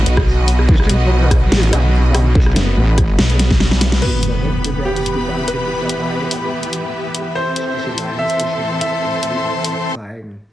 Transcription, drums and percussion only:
0.06 closed hi-hat
0.17 kick, cross-stick
0.48 open hi-hat
0.59 cross-stick
0.69 kick
0.80 cross-stick
0.89 closed hi-hat
1.31 kick, cross-stick, closed hi-hat
1.52 snare
1.63 closed hi-hat
1.73 cross-stick, closed hi-hat
2.15 cross-stick, open hi-hat
2.35 kick
2.46 cross-stick
2.56 snare, closed hi-hat
2.98 kick, cross-stick, closed hi-hat
3.19 snare
3.30 closed hi-hat
3.39 snare, closed hi-hat
3.50 kick, snare
3.60 snare
3.71 snare
3.81 snare, open hi-hat
3.92 snare
4.02 crash
4.23 closed hi-hat
4.64 open hi-hat
4.96 closed hi-hat
5.06 closed hi-hat
5.48 closed hi-hat
5.89 closed hi-hat
6.31 open hi-hat
6.63 closed hi-hat
6.73 closed hi-hat
7.15 closed hi-hat
7.56 closed hi-hat
7.98 open hi-hat
8.30 closed hi-hat
8.40 closed hi-hat
8.81 closed hi-hat
9.23 closed hi-hat
9.64 open hi-hat

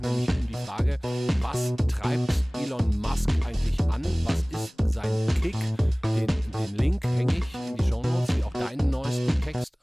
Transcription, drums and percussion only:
0.03 open hi-hat
0.28 kick, snare, closed hi-hat
0.41 closed hi-hat
0.53 open hi-hat
0.67 closed hi-hat
0.78 kick, closed hi-hat
0.91 closed hi-hat
1.03 open hi-hat
1.17 open hi-hat
1.29 kick, snare, closed hi-hat
1.41 cross-stick, closed hi-hat
1.53 open hi-hat
1.66 closed hi-hat
1.78 kick, closed hi-hat
1.91 closed hi-hat
2.03 cross-stick, open hi-hat
2.29 kick, snare, closed hi-hat
2.41 closed hi-hat
2.54 open hi-hat
2.67 closed hi-hat
2.79 kick, closed hi-hat
2.92 closed hi-hat
3.04 open hi-hat
3.17 closed hi-hat
3.28 kick, snare, closed hi-hat
3.42 cross-stick, closed hi-hat
3.54 open hi-hat
3.66 closed hi-hat
3.78 kick, closed hi-hat
3.92 closed hi-hat
4.03 open hi-hat
4.28 kick, snare, closed hi-hat
4.43 closed hi-hat
4.53 open hi-hat
4.67 closed hi-hat
4.78 kick, closed hi-hat
4.93 closed hi-hat
5.04 open hi-hat
5.18 open hi-hat
5.28 kick, snare, closed hi-hat
5.42 cross-stick, closed hi-hat
5.53 open hi-hat
5.67 closed hi-hat
5.79 kick, closed hi-hat
5.92 closed hi-hat
6.04 cross-stick, open hi-hat
6.17 closed hi-hat
6.29 kick, snare, closed hi-hat
6.42 closed hi-hat
6.53 open hi-hat
6.67 closed hi-hat
6.78 kick, closed hi-hat
6.92 closed hi-hat
7.03 open hi-hat
7.17 closed hi-hat
7.28 kick, snare, closed hi-hat
7.42 cross-stick, closed hi-hat
7.54 open hi-hat
7.67 closed hi-hat
7.79 kick, closed hi-hat
7.91 closed hi-hat
8.04 open hi-hat
8.28 kick, snare, closed hi-hat
8.42 closed hi-hat
8.55 open hi-hat
8.67 closed hi-hat
8.79 kick, closed hi-hat
8.92 closed hi-hat
9.04 open hi-hat
9.18 open hi-hat
9.28 kick, snare, closed hi-hat
9.42 cross-stick, closed hi-hat
9.53 open hi-hat

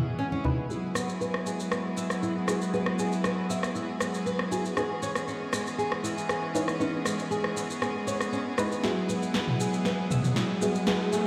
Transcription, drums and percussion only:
0.32 muted conga
0.45 low conga
0.70 shaker
0.95 cross-stick, shaker
1.09 shaker
1.21 shaker
1.34 cross-stick
1.46 shaker
1.60 shaker
1.72 cross-stick, shaker
1.97 shaker
2.10 cross-stick, shaker
2.23 shaker
2.48 cross-stick, shaker
2.61 shaker
2.74 shaker
2.86 cross-stick
2.99 shaker
3.12 shaker
3.24 cross-stick, shaker
3.50 shaker
3.63 cross-stick, shaker
3.75 shaker
4.01 cross-stick, shaker
4.14 shaker
4.26 shaker
4.39 cross-stick
4.52 shaker
4.65 shaker
4.77 cross-stick, shaker
5.03 shaker
5.15 cross-stick, shaker
5.28 shaker
5.53 cross-stick, shaker
5.67 shaker
5.79 shaker
5.92 cross-stick
6.04 shaker
6.18 shaker
6.29 cross-stick, shaker
6.55 shaker
6.68 cross-stick, shaker
6.81 shaker
7.05 cross-stick, shaker
7.19 shaker
7.31 shaker
7.44 cross-stick
7.57 shaker
7.70 shaker
7.82 cross-stick, shaker
8.08 shaker
8.21 cross-stick, shaker
8.33 shaker
8.58 cross-stick, shaker
8.72 shaker
8.84 snare, shaker
9.09 shaker
9.23 shaker
9.34 snare, shaker
9.48 mid tom
9.60 shaker
9.73 shaker
9.85 snare, shaker
10.11 mid tom, shaker
10.24 mid tom, shaker
10.36 snare, shaker
10.62 shaker
10.75 shaker
10.87 snare, shaker
11.13 shaker

